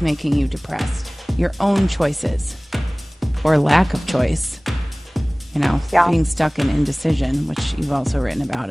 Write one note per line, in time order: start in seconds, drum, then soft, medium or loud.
0.08 closed hi-hat medium
0.08 open hi-hat loud
0.08 cabasa medium
0.21 closed hi-hat soft
0.21 closed hi-hat medium
0.21 cabasa soft
0.32 kick loud
0.32 closed hi-hat medium
0.32 cabasa medium
0.46 cabasa soft
0.56 closed hi-hat medium
0.56 open hi-hat loud
0.56 cabasa medium
0.70 closed hi-hat medium
0.70 cabasa soft
0.80 kick loud
0.80 snare loud
0.80 clap loud
0.80 closed hi-hat medium
0.80 closed hi-hat loud
0.80 cabasa soft
0.94 closed hi-hat soft
1.05 snare loud
1.05 closed hi-hat medium
1.05 open hi-hat loud
1.05 cabasa medium
1.18 snare loud
1.18 closed hi-hat medium
1.18 cabasa soft
1.29 kick loud
1.29 closed hi-hat medium
1.29 cabasa soft
1.43 cabasa soft
1.53 closed hi-hat medium
1.53 open hi-hat loud
1.53 cabasa medium
1.67 snare soft
1.67 closed hi-hat medium
1.67 cabasa soft
1.77 kick loud
1.77 snare loud
1.77 clap loud
1.77 closed hi-hat medium
1.77 cabasa soft
1.90 closed hi-hat soft
1.90 cabasa soft
2.01 closed hi-hat medium
2.01 open hi-hat loud
2.01 cabasa medium
2.15 snare soft
2.15 closed hi-hat medium
2.15 cabasa soft
2.26 kick loud
2.26 closed hi-hat medium
2.26 cabasa soft
2.39 closed hi-hat soft
2.39 cabasa soft
2.50 open hi-hat medium
2.50 open hi-hat loud
2.50 cabasa medium
2.63 closed hi-hat medium
2.63 cabasa soft
2.74 kick loud
2.74 snare loud
2.74 clap loud
2.74 closed hi-hat medium
2.74 cabasa soft
2.87 snare soft
2.87 closed hi-hat soft
2.87 cabasa soft
2.98 closed hi-hat medium
2.98 open hi-hat loud
2.98 cabasa medium
3.12 closed hi-hat medium
3.12 cabasa soft
3.22 kick loud
3.22 closed hi-hat medium
3.22 cabasa soft
3.35 snare medium
3.35 clap soft
3.35 closed hi-hat soft
3.35 cabasa soft
3.47 closed hi-hat medium
3.47 open hi-hat loud
3.47 cabasa medium
3.60 closed hi-hat medium
3.60 cabasa soft
3.70 kick loud
3.70 snare loud
3.70 clap loud
3.70 closed hi-hat medium
3.70 cabasa soft
3.84 snare medium
3.84 closed hi-hat soft
3.84 cabasa soft
3.95 snare medium
3.95 closed hi-hat medium
3.95 open hi-hat loud
3.95 cabasa medium
4.08 snare medium
4.08 snare loud
4.08 closed hi-hat medium
4.08 cabasa soft
4.19 kick loud
4.19 closed hi-hat medium
4.19 cabasa soft
4.33 cabasa soft
4.43 closed hi-hat medium
4.43 open hi-hat loud
4.43 cabasa medium
4.57 closed hi-hat medium
4.57 cabasa soft
4.67 kick loud
4.67 snare loud
4.67 clap loud
4.67 closed hi-hat medium
4.67 cabasa soft
4.81 closed hi-hat soft
4.92 closed hi-hat medium
4.92 open hi-hat loud
4.92 cabasa medium
5.05 snare medium
5.05 closed hi-hat medium
5.05 cabasa soft
5.16 kick loud
5.16 closed hi-hat medium
5.16 cabasa soft
5.30 cabasa soft
5.40 closed hi-hat medium
5.40 open hi-hat loud
5.40 cabasa medium
5.53 snare soft
5.53 closed hi-hat medium
5.53 cabasa soft
5.64 kick loud
5.64 snare loud
5.64 clap loud
5.64 closed hi-hat medium
5.64 cabasa soft
5.77 closed hi-hat soft
5.77 cabasa soft
5.89 closed hi-hat medium
5.89 open hi-hat loud
5.89 cabasa medium
6.02 snare soft
6.02 closed hi-hat medium
6.02 cabasa soft
6.13 kick loud
6.13 closed hi-hat medium
6.13 cabasa soft
6.26 cabasa soft
6.37 open hi-hat medium
6.37 open hi-hat loud
6.37 cabasa medium
6.50 closed hi-hat medium
6.50 cabasa soft
6.61 kick loud
6.61 snare loud
6.61 clap loud
6.61 closed hi-hat medium
6.61 cabasa soft
6.75 snare soft
6.75 closed hi-hat soft
6.85 closed hi-hat medium
6.85 open hi-hat loud
6.85 cabasa medium
6.99 snare medium
6.99 closed hi-hat medium
6.99 cabasa soft
7.10 kick loud
7.10 closed hi-hat medium
7.10 cabasa soft
7.23 snare medium
7.23 cabasa soft
7.34 closed hi-hat medium
7.34 open hi-hat loud
7.34 cabasa medium
7.47 closed hi-hat medium
7.47 cabasa soft
7.57 kick loud
7.57 snare loud
7.57 clap loud
7.57 closed hi-hat medium
7.57 cabasa soft
7.71 closed hi-hat soft
7.71 cabasa soft
7.82 closed hi-hat medium
7.82 open hi-hat loud
7.82 cabasa medium
7.96 closed hi-hat medium
7.96 closed hi-hat soft
7.96 cabasa soft
8.06 kick loud
8.06 closed hi-hat medium
8.06 cabasa soft
8.20 cabasa soft
8.31 closed hi-hat medium
8.31 open hi-hat loud
8.31 cabasa medium
8.44 closed hi-hat medium
8.44 cabasa soft